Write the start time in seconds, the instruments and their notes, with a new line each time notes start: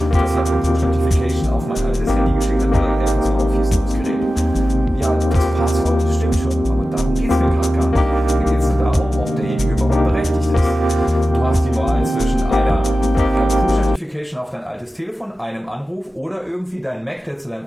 Already playing: analog synth bass D#2, analog synth pad C3 D#3 A#3, tine electric piano A#3 D4 D#4 G4
0.10 analog synth pad D#3 C4 G4, tine electric piano A#3 C4 F4, kick, shaker
0.15 tine electric piano G4
0.46 shaker
0.64 analog synth bass D#2, shaker
0.78 shaker
1.11 kick, shaker
1.29 shaker
1.43 analog synth bass A#1, shaker
1.61 low conga
1.76 analog synth bass D#1, shaker
1.94 high conga, shaker
2.07 analog synth bass G#1, tine electric piano A#3 C4 D#4 G4, high conga, shaker
2.26 kick, low conga
2.41 analog synth pad G#3, shaker
2.59 high conga, shaker
2.71 tine electric piano A#3 C4 D#4, kick, shaker
2.76 tine electric piano G4
3.07 shaker
3.25 analog synth bass G#1, shaker
3.39 shaker
3.71 kick, shaker
3.90 shaker
4.04 high conga, shaker
4.22 high conga
4.37 analog synth bass D#2, shaker
4.55 analog synth bass G#1, low conga, shaker
4.70 shaker
4.87 kick
5.01 analog synth bass D#2, tine electric piano A#3 C4 D#4 G4, shaker
5.20 shaker
5.31 analog synth pad D#3, tine electric piano A#3 C4 F4, kick, shaker
5.36 tine electric piano G4
5.67 shaker
5.85 analog synth bass D#2, shaker
6.00 shaker
6.32 kick, shaker
6.51 shaker
6.65 analog synth bass A#1, shaker
6.83 low conga
6.97 analog synth bass D#1, shaker
7.16 high conga, shaker
7.29 analog synth bass D#2, tine electric piano A#3 C4 F4 G4, high conga, shaker
7.48 kick, low conga
7.63 shaker
7.80 high conga, shaker
7.93 analog synth bass C2, analog synth pad C3 D#3 A#3, tine electric piano A#3 D4 D#4, kick, shaker
7.97 tine electric piano G4
8.28 shaker
8.46 analog synth bass C2, shaker
8.61 shaker
8.93 kick, shaker
9.12 shaker
9.25 high conga, shaker
9.43 high conga
9.58 analog synth bass G1, shaker
9.77 analog synth bass C2, shaker
9.90 tine electric piano A#3 D4 D#4 G4, shaker
10.09 kick
10.24 analog synth bass D#2, shaker
10.43 shaker
10.54 analog synth pad D#3 C4 G5, tine electric piano A#3 C4 F4, kick, shaker
10.59 tine electric piano G4
10.90 shaker
11.07 analog synth bass D#2, shaker
11.22 shaker
11.54 kick, shaker
11.73 shaker
11.87 analog synth bass A#1, shaker
12.04 low conga
12.20 analog synth bass D#1, shaker
12.37 high conga, shaker
12.51 analog synth bass G#1, tine electric piano A#3 C4 D#4 G4, high conga, shaker
12.69 kick, low conga
12.84 analog synth pad G#3, shaker
13.02 high conga, shaker
13.15 tine electric piano A#3 C4 D#4, kick, shaker
13.19 tine electric piano G4
13.50 shaker
13.68 analog synth bass G#1, shaker
13.83 shaker